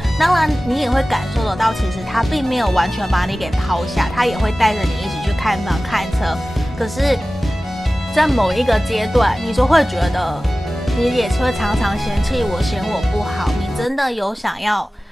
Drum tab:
CC |----------------|----------------|x---------------|----------------|
HH |x-o-x-o-x-o-x-o-|x-o-x-o-x-o-----|--o-x-o-x-o-x-o-|x-o-x-o-x-o-x-o-|
SD |----o-------o---|----o-------o---|----o-------o---|----o-------o---|
T1 |----------------|-------------o--|----------------|----------------|
T2 |----------------|--------------o-|----------------|----------------|
FT |----------------|---------------o|----------------|----------------|
BD |o---o---o---o---|o---o---o---o---|o---o---o---o---|o---o---o---o---|

CC |----------------|----------------|----------------|----------------|
HH |x-o-x-o-x-o-x-o-|x-o-x-o-x-o-x-o-|x-o-x-o-x-o-x-o-|x-o-x-o-x-o-x-o-|
SD |----o-------o---|----o-------o---|----o-------o---|----o-------o---|
T1 |----------------|----------------|----------------|----------------|
T2 |----------------|----------------|----------------|----------------|
FT |----------------|----------------|----------------|----------------|
BD |o---o---o---o---|o---o---o---o---|o---o---o---o---|o---o---o---o---|